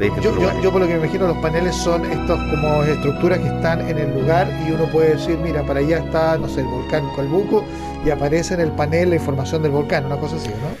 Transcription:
Already playing: F#3 B3
0.00 B1 B2 E3 B3 E5 B5
0.25 E4
0.35 F#3
0.50 F#3 G3 F#4
0.69 E4
0.77 E4
1.02 B1 B2 F#3 G3 F#4 B4 F#5 B5
1.30 E4
1.55 G3 F#4
1.75 B4
1.85 E4
2.09 B1 F#2 B2 F#3 B3 E4 G5 E6
2.37 E4
2.47 F#3
2.62 F#3 G3 F#4 E5
2.82 E4
2.90 E4
3.15 B1 B2 F#3 G3 F#4 B4 F#5
3.43 E4
3.50 F#4
3.68 G3 F#4 D#5
3.85 B4
3.95 E4
4.19 C#2 C#3 G#3 C#4 E4 E5 G#5
4.47 E4
4.54 C#4
4.72 G#3 C#4 E4 D#5
4.88 E4
4.98 E4
5.24 C#2 C#3 E3 G#3 C#4 E4 G#4 C#5 E5
5.51 E4
5.61 C#5
5.79 G#3 E4 F#4 B4
5.98 G#4
6.09 E4
6.36 C#2 G#2 C#3 G#3 E4 A#4 A#5
6.66 E4
6.73 C#4
6.92 G#3 C#4 E4 G#4
7.09 E4
7.20 E4
7.46 C#2 C#3 G#3 C#4 E4 G#4 G#5
7.75 E4
7.83 C#5
8.02 G#3 E4 F#4
8.20 G#4
8.32 E4
8.58 F#1 F#2 C#3 A#3 F#4 A#4 F#5
8.88 F#4
8.98 C#4
9.17 A#3 C#4 F#4
9.35 F#4
9.46 F#4
9.73 F#1 F#2 A#3 C#4 F#4 A#4
10.04 F#4
10.12 C#5
10.30 A#3 F#4 G#4
10.49 A#4
10.60 F#4

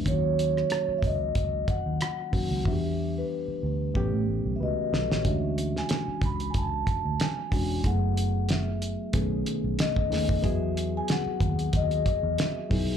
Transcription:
0.04 D#2 D#3 F#3 A#3 C#4 E4 C#5, kick, closed hi-hat
0.13 F#4
0.39 closed hi-hat
0.57 cross-stick
0.70 cross-stick, closed hi-hat
0.88 muted fingered electric bass stroke
0.98 E5
1.03 C#2 D#5, kick, closed hi-hat
1.35 C#2, kick, closed hi-hat
1.68 F#5, kick, closed hi-hat
1.86 D#2
2.01 F#5, cross-stick, closed hi-hat
2.32 D#3 F#3 A#3 C#4 F#4, muted fingered electric bass stroke, kick, open hi-hat
2.51 C#2
2.64 E2 E3 G3 B3 D4 F#4 E5, kick
2.73 G4
3.18 B4
3.48 muted fingered electric bass stroke
3.63 D2
3.94 A1 E3 A3 B3 C#4 G4, kick
4.13 A2
4.28 A1
4.45 B1
4.56 C#2 E5
4.60 F#4 B4 D#5
4.92 B1 A4 D#5, snare
5.10 A1 G4 C#5, snare
5.24 D2 E3 G#3 C#4 D4 F#4, kick, closed hi-hat
5.28 E5
5.58 closed hi-hat
5.76 G#5, snare
5.89 snare, closed hi-hat
6.08 muted fingered electric bass stroke
6.22 C#2 B5, kick, closed hi-hat
6.40 closed hi-hat
6.50 G#5
6.54 C#2 A5, kick, closed hi-hat
6.87 kick, closed hi-hat
7.05 D2
7.20 G#5, snare, closed hi-hat
7.51 E1 E3 G#3 C#4 D4 F#4, kick, open hi-hat
7.83 F#1 F#3 A3 B3 E4 G#4 F#5, kick, closed hi-hat
8.17 closed hi-hat
8.49 E5, snare, closed hi-hat
8.82 closed hi-hat
9.13 B1 D#3 A3 B3 C#4 G#4, kick, closed hi-hat
9.46 closed hi-hat
9.64 B1
9.79 D#5, snare, closed hi-hat
9.96 kick
10.10 D#2 D#3 A3 B3 C#4 G#4, snare, open hi-hat
10.29 kick
10.42 E2 F#3 B3 E4 F#4 G#4 E5, kick, closed hi-hat
10.77 closed hi-hat
10.97 G#5
11.08 F#5, snare, closed hi-hat
11.26 muted fingered electric bass stroke
11.40 D#2, kick, closed hi-hat
11.59 closed hi-hat
11.73 D#2 D#5, kick, closed hi-hat
11.91 closed hi-hat
12.06 kick, closed hi-hat
12.23 E2
12.38 snare, closed hi-hat
12.69 B1 F#3 B3 D#4 E4 G#4, kick, open hi-hat

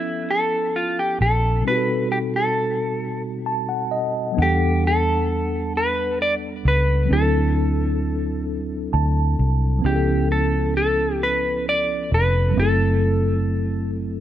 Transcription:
Already playing: F3 B3 C#4 E4 A4
0.31 A4
0.76 F4
0.99 G4
1.21 A#1 A4
1.61 B2 G3
1.65 C4 D#4 F#4 B4
1.71 G4
1.78 A4
2.12 G4
2.36 A4
3.46 A5
3.69 F#5
3.91 D#5
4.32 F#3 B3
4.37 E2 G3 D4 F#5
4.42 G4 A4
4.87 A4
5.77 B4
6.22 D5
6.65 C#2 B4
7.05 F#3 C4
7.11 D2 D4 E4 A4
7.16 G#4
7.22 A4
8.93 D2 A5
9.39 C2
9.79 F3 B3
9.85 C#2 C#4 E4 G4
9.90 G#4
9.96 A4
10.32 A4
10.77 A4
11.23 B4
11.69 D5
12.12 F1 B4
12.51 F#3 A3
12.57 F#1 C4 E4 A4
12.61 A4

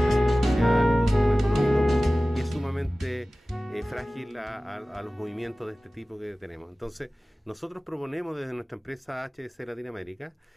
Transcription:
Already playing: B2 G#4
0.09 B1, hi-hat pedal
0.27 snare
0.43 D#3 G#3 C#4 F#4, snare, ride
0.58 A#1 C#3 A#4
1.06 G#1, hi-hat pedal, ride
1.11 B2 G#4
1.39 G#4, ride
1.44 B2
1.55 C#2 F3 A#3 D#4 G#4, ride
1.88 snare
2.03 D#2, hi-hat pedal, ride
2.35 snare
2.51 F2, ride
2.85 kick
3.00 F#2, hi-hat pedal, ride
3.33 muted upright bass stroke, ride
3.49 G#2 B2 F#4, ride
3.82 B2 G#4, kick, crash
3.98 A#2, hi-hat pedal
4.30 ride
4.46 B2 F#4, ride
4.94 A#2, hi-hat pedal, ride
5.27 D#3 G#3 C#4 F#4, ride
5.43 G#2, ride
5.60 snare
5.76 muted upright bass stroke, snare
5.92 F#2, hi-hat pedal, ride
6.24 snare, ride
6.40 F2, ride
6.71 ride
6.88 D#2, hi-hat pedal, ride
7.20 F3 A#3 D#4 G#4, ride

